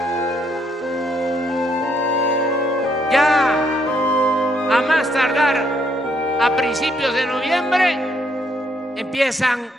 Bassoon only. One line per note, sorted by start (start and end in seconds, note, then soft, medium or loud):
0.00 0.64 F2 medium
0.81 1.77 F2 medium
1.81 2.85 A#2 medium
2.84 3.89 D#2 medium
3.87 4.94 G#2 loud
4.92 6.03 C#2 medium
6.03 7.22 D#2 medium
7.23 9.15 G#2 medium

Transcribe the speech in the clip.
Ya a más tardar a principios de noviembre empiezan